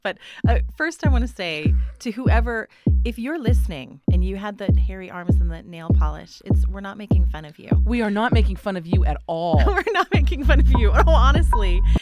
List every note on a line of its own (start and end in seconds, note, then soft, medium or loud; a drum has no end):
0.44 kick loud
1.05 kick medium
1.65 kick medium
2.26 kick loud
2.87 kick loud
3.47 kick loud
4.08 kick medium
4.69 kick loud
5.29 kick loud
5.90 kick loud
6.50 kick medium
7.11 kick loud
7.72 kick loud
8.32 kick loud
8.93 kick medium
9.53 kick loud
10.14 kick loud
10.14 cabasa soft
10.44 10.86 A#1 loud
10.44 cabasa medium
10.62 cabasa soft
10.74 kick loud
10.74 cabasa soft
10.74 low woodblock medium
10.92 11.31 A#1 loud
11.05 cabasa medium
11.22 cabasa soft
11.35 11.84 F1 medium
11.35 kick medium
11.35 cabasa soft
11.53 cabasa soft
11.53 low woodblock medium
11.65 cabasa medium
11.83 11.98 A#1 medium
11.83 cabasa soft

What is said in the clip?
But uh, first, I want to say to whoever, if you're listening and you had the hairy arms and the nail polish, it's we're not making fun of you. We are not making fun of you at all. We're not making fun of you, oh, honestly.